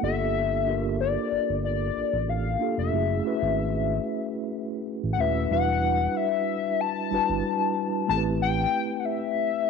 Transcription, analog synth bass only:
0.03 G1
1.32 G1
1.49 G1
1.96 A1
2.13 A1
2.28 A1
2.78 F1
2.93 F#1
3.42 G#1
5.03 A1
5.18 D#1
5.51 E1
7.12 G1
7.30 G1
8.09 A1

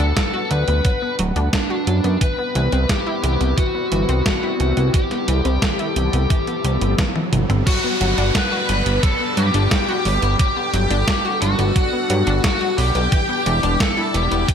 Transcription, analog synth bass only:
0.00 D2
0.51 D2
0.68 D2
1.19 D1
1.36 D2
1.87 F#2
2.04 F#2
2.55 C2
2.73 C2
3.24 C2
3.41 C2
3.92 G1
4.09 C2
4.60 C2
4.77 C2
5.28 C2
5.45 C2
5.96 C2
6.13 C2
6.64 C2
6.81 G1
7.33 G1
7.50 G1
8.01 G1
8.18 G1
8.69 G1
8.86 G1
9.37 G2
9.54 G1
10.05 G1
10.22 G1
10.73 G1
10.90 G1
11.42 G1
11.59 G1
12.10 G2
12.27 G1
12.78 B1
12.95 B1
13.46 E1
13.63 E1
14.14 E1
14.31 E1

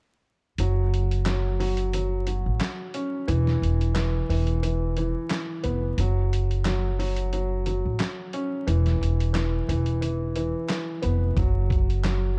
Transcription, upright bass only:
0.58 F#1
2.46 A1
3.28 E1
3.62 E1
4.29 E1
5.64 F1
5.98 F#1
7.85 A1
8.67 E1
9.01 E1
9.69 E1
11.03 F1
11.37 F#1

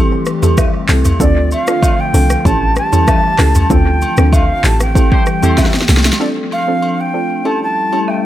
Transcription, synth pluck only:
Already playing: C4 E4 G4 A4
0.43 C4 E4 G4 A4
0.89 C4 E4 G4 A4
1.20 C4 D4 F4 A4
1.68 C4 D4 F4 A4
2.14 C4 D4 F4 A4
2.45 C#4 E4 G4 A4
2.92 C#4 E4 G4 A4
3.39 C#4 E4 G4 A4
3.70 C4 D4 F4 A4
4.18 C4 D4 F4 A4
4.64 C4 E4 G4 A4
4.95 C4 E4 G4 A4
5.42 C4 E4 G4 A4
6.20 C4 D4 F4 A4
6.67 C4 D4 F4 A4
7.14 C4 D4 F4 A4
7.45 C#4 E4 G4 A4
7.92 C#4 E4 G4 A4

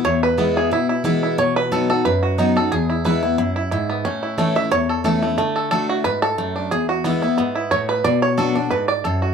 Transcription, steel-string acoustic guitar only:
0.05 E2
0.37 E3 G#3 B3 E4
0.71 B2
1.04 E3 G#3 B3 E4
1.38 B2
1.71 F#3 B3 D#4 F#4
1.89 D#4 F#4
2.05 F#2
2.38 F#3 B3 D#4 F#4
2.56 D#4 F#4
2.72 E2
3.05 E3 G#3 B3 E4
3.22 B3 E4
3.38 F#2
3.72 G#2
4.05 A2
4.38 E3 A3 C#4 E4
4.55 C#4 E4
4.71 E2
5.04 E3 A3 C#4 E4
5.22 C#4 E4
5.38 D3
5.71 D3 A3 D4 F#4
6.05 G#2
6.38 F#2
6.72 E2
7.04 E3 G#3 B3 E4
7.22 B3 E4
7.38 G#2
7.71 A2
8.04 B2
8.37 F#3 B3 D4 F#4
8.55 D4 F#4
8.71 G#2
9.05 F#2

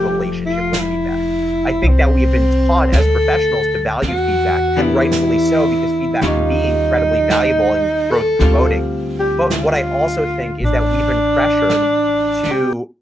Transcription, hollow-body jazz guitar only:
Already playing: F3 A3 G4
4.77 E3 B3 D4 G4
6.22 D#3 G3 C#4 F4
8.39 D3 G3 C4
8.44 F4

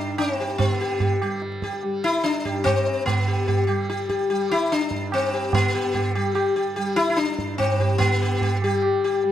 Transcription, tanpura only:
Already playing: G2 D3 G3
0.59 D3
1.22 G3
1.83 G3
2.44 G2
3.04 D3
3.67 G3
4.31 G3
4.91 G2
5.54 D3
6.15 G3
6.77 G3
7.39 G2
8.00 D3
8.62 G3
9.24 G3

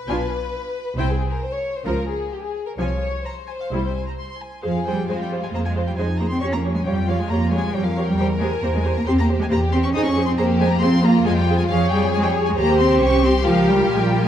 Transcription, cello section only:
0.08 B2
0.97 C3
1.85 C#3
2.78 C3
3.72 C3
4.65 F3
4.87 G3
5.09 G#3
5.20 G3
5.43 G#3
5.53 A#3
5.65 G#3
5.87 G3
5.98 G#3
6.20 A#3
6.31 C4
6.43 C#4
6.54 A#3
6.75 G#3
6.86 G3
7.08 F3
7.19 G#3
7.30 A#3
7.52 G#3
7.74 G3
7.86 F3
8.08 G3
8.19 G3
8.41 G#3
8.63 A#3
8.74 G#3
8.96 A#3
9.08 C4
9.18 A#3
9.40 G#3
9.50 A#3
9.72 C4
9.84 C#4
9.94 D#4
10.05 C#4
10.27 C4
10.38 A#3
10.60 G#3
10.71 A#3
10.82 C4
11.04 A#3
11.26 G#3
11.38 G3
11.59 G#3
11.70 F3
11.92 G3
12.15 G#3
12.26 G3
12.48 G#3
12.59 A#3
12.80 C4
13.02 C#4
13.23 C4
13.45 F3
13.67 G3
13.89 G#3
14.01 G3
14.23 G#3

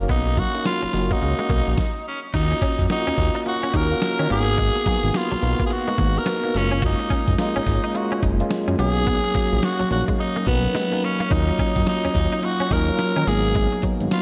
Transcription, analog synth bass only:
0.09 B1
0.83 F#1
0.94 F#1
1.22 C#2
1.50 B1
1.68 A#1
2.34 D#2
2.79 F#2
3.08 D#2
3.18 D#2
3.74 D#2
4.20 D#3
4.30 G#1
5.04 G#1
5.32 B1
5.43 B1
5.98 G#1
6.55 F#1
7.28 F#1
7.57 G#1
7.67 G#1
8.23 F#1
8.68 F#2
8.79 B1
9.52 A#1
9.80 A#1
9.91 A#1
10.47 B1
11.31 D#2
11.76 F#2
12.05 D#2
12.15 D#2
12.71 D#2
13.16 D#3
13.27 G#1
14.01 G#1

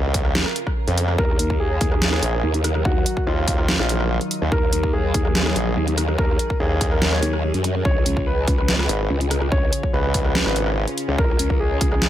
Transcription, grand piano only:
1.18 A#4
1.60 G#4
1.92 G#4
2.13 G#4
2.85 F#4
3.27 F4
3.58 F4
3.79 F4
4.52 A#4
4.93 G#4
5.25 G#4
5.46 G#4
6.18 A#4
6.60 G#4
6.92 A#4
7.13 C#5
7.85 C#5
8.27 B4
8.58 B4
8.79 B4
9.52 C#5
9.93 B4
10.25 B4
10.46 B4
11.18 A#4
11.60 G#4
11.92 G#4

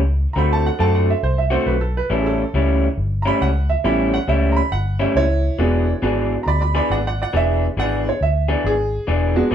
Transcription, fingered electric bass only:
Already playing: C#2
0.36 D2
0.79 F#2
1.23 C2
1.66 B1
2.10 A1
2.54 C#2
2.97 G1
3.41 C#2
3.84 A1
4.28 C#2
4.72 G1
5.15 C#2
5.58 E1
6.02 G#1
6.46 D2
6.90 G#1
7.33 E1
7.77 G#1
8.21 D2
8.64 G#1
9.08 E1
9.51 G#1

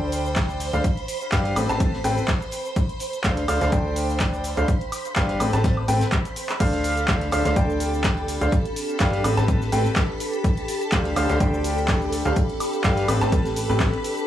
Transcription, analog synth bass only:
Already playing: D2
0.73 D2
1.32 G2
1.56 A1
1.69 A1
2.04 A1
3.24 D2
3.48 D2
3.61 D2
3.72 D2
4.57 D2
5.16 G1
5.40 A1
5.53 A1
5.88 A1
6.60 D2
7.08 D2
7.32 D2
7.45 D2
7.56 D2
8.41 D2
9.00 G2
9.24 A1
9.37 A1
9.72 A1
10.92 D2
11.16 D2
11.29 D2
11.40 D2
12.25 D2
12.84 G2
13.08 A1
13.21 A1
13.69 A1

